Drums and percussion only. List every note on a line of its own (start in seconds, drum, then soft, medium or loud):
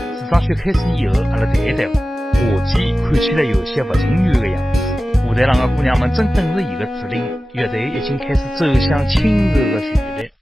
0.18 closed hi-hat soft
0.34 kick loud
0.34 closed hi-hat medium
0.57 closed hi-hat medium
0.74 kick loud
0.74 closed hi-hat medium
0.74 tambourine medium
0.74 high woodblock medium
0.97 closed hi-hat soft
1.14 kick loud
1.14 cross-stick loud
1.14 closed hi-hat loud
1.38 closed hi-hat soft
1.54 kick medium
1.54 closed hi-hat medium
1.54 tambourine medium
1.78 closed hi-hat medium
1.94 kick loud
1.94 closed hi-hat medium
2.17 closed hi-hat medium
2.33 kick loud
2.33 closed hi-hat medium
2.33 tambourine medium
2.57 closed hi-hat medium
2.74 kick medium
2.74 cross-stick loud
2.74 closed hi-hat medium
2.74 high woodblock medium
2.97 closed hi-hat medium
3.14 kick medium
3.14 closed hi-hat medium
3.14 tambourine medium
3.38 closed hi-hat soft
3.54 kick loud
3.54 closed hi-hat medium
3.77 closed hi-hat soft
3.94 kick medium
3.94 closed hi-hat medium
3.94 tambourine medium
3.94 high woodblock medium
4.17 closed hi-hat soft
4.34 kick loud
4.34 cross-stick loud
4.34 closed hi-hat loud
4.57 closed hi-hat soft
4.74 kick medium
4.74 closed hi-hat medium
4.74 tambourine medium
4.98 cross-stick medium
4.98 closed hi-hat medium
5.14 kick loud
5.14 closed hi-hat medium
5.38 closed hi-hat medium
5.54 kick medium
5.54 closed hi-hat medium
5.54 tambourine medium
5.78 closed hi-hat medium
5.95 kick loud
5.95 cross-stick medium
5.95 closed hi-hat medium
6.18 closed hi-hat medium
6.35 kick medium
6.35 closed hi-hat medium
6.35 tambourine medium
6.59 closed hi-hat soft
8.35 kick loud
8.35 crash loud
8.58 closed hi-hat medium
8.74 kick medium
8.74 closed hi-hat medium
8.98 closed hi-hat medium
9.15 kick medium
9.15 cross-stick loud
9.15 closed hi-hat medium
9.39 closed hi-hat medium
9.55 kick medium
9.55 closed hi-hat medium
9.79 closed hi-hat soft
9.95 kick loud
9.95 closed hi-hat medium
10.18 closed hi-hat medium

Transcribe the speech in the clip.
：“时装秀开始以后，阿拉谈一谈伐？”华姬看起来有些勿情愿个样子。舞台上的姑娘们正等着伊个指令，乐队已经开始走向轻柔的旋律。